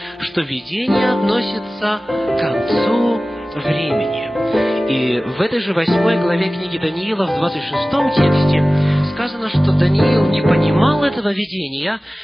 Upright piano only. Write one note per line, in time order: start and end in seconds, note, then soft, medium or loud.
0.00 0.84 F3 medium
0.00 0.85 E4 medium
0.00 0.86 G4 medium
0.00 0.87 A4 medium
0.00 0.88 D5 medium
0.88 2.67 G3 medium
0.88 2.68 D4 medium
0.88 1.35 F4 medium
0.93 1.36 A4 medium
0.93 1.37 C5 medium
2.08 2.26 E4 soft
2.08 2.26 C5 medium
2.28 2.52 G4 medium
2.28 2.51 E5 medium
2.54 2.72 F4 soft
2.54 2.96 D5 medium
2.69 4.48 G#3 medium
2.69 4.49 D4 medium
2.69 3.61 F4 medium
2.75 3.62 B4 medium
2.75 3.63 C5 medium
3.64 3.88 F4 soft
3.64 3.88 D5 medium
3.90 4.33 G#4 medium
3.90 4.32 E5 medium
4.35 4.52 E4 soft
4.35 4.54 C5 medium
4.53 5.89 A3 medium
4.53 5.88 E4 medium
4.53 5.90 G4 medium
4.53 5.90 B4 medium
4.53 5.91 C5 medium
4.53 5.91 D5 medium
5.87 8.12 F3 medium
5.87 8.13 E4 medium
5.87 8.14 G4 medium
5.93 8.15 A4 medium
5.93 7.26 D5 medium
7.28 7.70 B4 medium
7.28 7.70 G5 medium
7.73 7.97 D5 medium
7.73 7.97 B5 medium
7.99 8.19 C5 medium
7.99 8.42 A5 medium
8.17 9.35 G3 medium
8.17 9.35 D4 medium
8.17 9.36 F4 medium
8.17 9.36 A4 medium
8.17 9.37 C5 medium
9.98 10.36 G#3 medium
9.98 10.37 D4 medium
9.98 10.37 F4 medium
9.98 10.38 B4 medium
9.98 10.38 C5 medium
10.44 11.18 G#3 medium
10.44 11.18 D4 medium
10.44 11.18 F4 medium
10.44 11.18 B4 medium
10.48 11.18 C5 medium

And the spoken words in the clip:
что видение относится к концу времени». И в этой же восьмой главе книги Даниила, в двадцать шестом тексте, сказано, что Даниил не понимал этого видения,